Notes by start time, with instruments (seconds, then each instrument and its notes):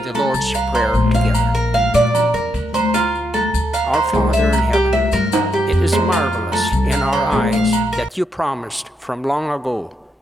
Already playing: cuban tres F4
0.15 cuban tres A4, high conga, low agogo, maracas
0.34 upright bass C2, maracas
0.54 cuban tres F5, high conga, low agogo, maracas
0.74 cuban tres C5, high conga, low agogo, maracas
0.94 upright bass A#1, high conga, maracas
1.14 cuban tres F5, high conga, maracas
1.34 high conga, low agogo, maracas
1.55 cuban tres A#4, maracas
1.74 cuban tres F5, high conga, low agogo, maracas
1.94 upright bass A#2, cuban tres D5, high conga, low agogo, maracas
2.14 high conga, low conga, low agogo, maracas
2.34 upright bass E2, cuban tres A#4, high conga, maracas
2.54 upright bass D2, high conga, low agogo, maracas
2.73 cuban tres C5, high conga, low agogo, maracas
2.94 cuban tres F4, high conga, low agogo, maracas
3.14 high conga, maracas
3.34 cuban tres A4, high conga, low agogo, maracas
3.54 upright bass D2, maracas
3.73 cuban tres F5, high conga, low agogo, maracas
3.94 cuban tres C5, high conga, low agogo, maracas
4.12 upright bass C2, high conga, low timbale, maracas
4.33 cuban tres E5, high conga, maracas
4.53 low agogo, maracas
4.73 cuban tres G4, maracas
4.92 cuban tres E5, high conga, low agogo, maracas
5.12 upright bass G2, cuban tres A#4, high conga, low agogo, maracas
5.32 high conga, low conga, high timbale, low agogo, maracas
5.52 cuban tres G4, high conga, maracas
5.72 upright bass F2, high conga, low agogo, maracas
5.92 cuban tres C5, high conga, low timbale, low agogo, maracas
6.12 cuban tres F4, high conga, low agogo, maracas
6.33 maracas
6.52 cuban tres A4, high conga, low agogo, maracas
6.72 upright bass C2, maracas
6.92 cuban tres F5, low agogo, maracas
7.12 cuban tres C5, high conga, low agogo, maracas
7.31 upright bass A#1, high conga, low timbale, maracas
7.52 cuban tres F5, high conga, maracas
7.72 high conga, low agogo, maracas
7.92 cuban tres A#4, high conga, maracas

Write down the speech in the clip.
the Lord's Prayer together. Our Father in heaven, it is marvelous in our eyes that you promised from long ago